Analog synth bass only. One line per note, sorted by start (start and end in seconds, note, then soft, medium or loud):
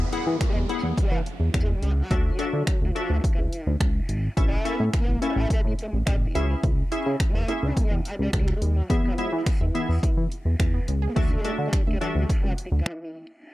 0.27 0.37 E3 medium
0.55 0.65 E2 medium
0.83 0.93 E2 medium
0.98 1.03 E3 soft
1.11 1.21 E3 medium
1.40 1.50 E2 medium
1.54 1.74 E2 loud
1.82 2.02 C#2 medium
2.11 2.31 D2 loud
2.53 2.63 D3 loud
2.81 2.91 D2 medium
3.10 3.20 D2 medium
3.38 3.48 C#2 medium
3.66 3.76 D2 loud
3.80 4.00 C#2 loud
4.09 4.29 G#1 medium
4.37 4.57 A1 loud
4.80 4.90 A2 loud
5.08 5.18 A1 loud
5.36 5.46 A1 medium
5.50 5.56 A2 soft
5.64 5.74 A2 loud
5.93 6.03 A1 medium
6.07 6.27 A1 loud
6.35 6.55 C#2 loud
6.63 6.83 C#2 loud
7.06 7.16 C#3 loud
7.34 7.44 E2 medium
7.63 7.73 C#2 medium
7.91 8.01 E2 medium
8.19 8.29 C#2 medium
8.33 8.53 C#2 medium
8.62 8.82 D#2 medium
8.90 9.10 E2 loud
9.32 9.42 E3 medium
9.61 9.71 E2 medium
9.89 9.99 E2 medium
10.03 10.09 E3 soft
10.17 10.27 E3 loud
10.45 10.55 E2 medium
10.60 10.80 E2 medium
10.88 11.08 C#2 medium
11.16 11.36 D2 loud
11.58 11.69 D3 loud
11.87 11.97 D2 medium
12.15 12.25 D2 medium
12.44 12.54 C#2 medium
12.72 12.82 D2 medium